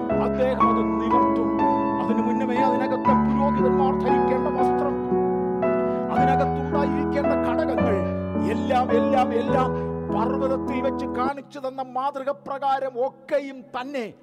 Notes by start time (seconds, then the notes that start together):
Already playing: G#3 B3 E4 B4 D5 F#5
0.10 C#2 E5
0.60 A3 E4 C#6
1.11 C#4 E4 B5
1.59 C#4 E4 A5
2.08 A3 E4
2.56 C#4 E4 A5
3.05 D2 B5
3.58 F#3 F#4
4.08 B3 F#4 G#5
4.58 B3 F#4 F#5
5.11 F#3 F#4
5.62 B3 F#4 E5
6.16 E2 F#5
6.72 G#3 E4
7.24 B3 E4 E5
7.78 F#2 D5
8.35 A3 D4
8.89 A3 D4 C#5
9.48 E2 B4
10.09 G#3 E4
10.67 B3 E4
11.24 B3 E4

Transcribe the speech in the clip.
അദ്ദേഹം അത് നിവർത്തു. അതിനു മുന്നമേ അതിനകത്തെ പുരോഹിതന്മാർ ധരിക്കേണ്ട വസ്ത്രം അതിനകത്തുണ്ടായിരിക്കേണ്ട ഘടകങ്ങൾ എല്ലാം എല്ലാം എല്ലാം പർവതത്തിൽ വെച്ച് കാണിച്ചു തന്ന മാതൃക പ്രകാരം ഒക്കെയും തന്നെ